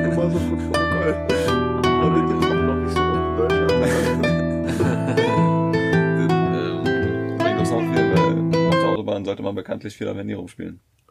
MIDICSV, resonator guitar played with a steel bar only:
0, 0, Header, 1, 2, 480
1, 0, Start_track
1, 0, Key_signature, 1, "minor"
1, 0, Tempo, 556586
1, 305, Time_signature, 4, 2, 24, 8
1, 7724, End_track
2, 0, Start_track
2, 0, Title_t, "Resonator guitar played with a steel bar"
2, 0, Program_c, 0, 25
2, 0, Note_on_c, 0, 74, 78
2, 193, Note_off_c, 0, 74, 0
2, 639, Note_on_c, 0, 74, 105
2, 1116, Note_on_c, 0, 71, 88
2, 1129, Note_off_c, 0, 74, 0
2, 1272, Note_off_c, 0, 71, 0
2, 1276, Note_on_c, 0, 67, 83
2, 1579, Note_off_c, 0, 67, 0
2, 1583, Note_on_c, 0, 66, 84
2, 2081, Note_off_c, 0, 66, 0
2, 2087, Note_on_c, 0, 67, 85
2, 2548, Note_off_c, 0, 67, 0
2, 2551, Note_on_c, 0, 66, 76
2, 3012, Note_off_c, 0, 66, 0
2, 3015, Note_on_c, 0, 67, 75
2, 3181, Note_on_c, 0, 71, 89
2, 3182, Note_off_c, 0, 67, 0
2, 3491, Note_off_c, 0, 71, 0
2, 3502, Note_on_c, 0, 71, 69
2, 3545, Note_off_c, 0, 71, 0
2, 3651, Note_on_c, 0, 74, 73
2, 4032, Note_off_c, 0, 74, 0
2, 4461, Note_on_c, 0, 71, 75
2, 4941, Note_off_c, 0, 71, 0
2, 4944, Note_on_c, 0, 69, 68
2, 5105, Note_off_c, 0, 69, 0
2, 5112, Note_on_c, 0, 67, 72
2, 5411, Note_off_c, 0, 67, 0
2, 5426, Note_on_c, 0, 66, 71
2, 5909, Note_off_c, 0, 66, 0
2, 5913, Note_on_c, 0, 67, 78
2, 6376, Note_off_c, 0, 67, 0
2, 6380, Note_on_c, 0, 66, 75
2, 6768, Note_off_c, 0, 66, 0
2, 6768, Note_on_c, 0, 64, 75
2, 6864, Note_off_c, 0, 64, 0
2, 6868, Note_on_c, 0, 67, 74
2, 7027, Note_off_c, 0, 67, 0
2, 7040, Note_on_c, 0, 71, 99
2, 7125, Note_off_c, 0, 71, 0
2, 7358, Note_on_c, 0, 71, 78
2, 7512, Note_off_c, 0, 71, 0
2, 7518, Note_on_c, 0, 72, 90
2, 7724, Note_off_c, 0, 72, 0
2, 7724, End_track
0, 0, End_of_file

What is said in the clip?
Nur mal so für das Protokoll. Ah, Und das gibt's also. auch noch nicht so oft in Deutschland. Das ähm, bringt doch auch viel, weil auf der Autobahn sollte man bekanntlich viel am Handy rumspielen.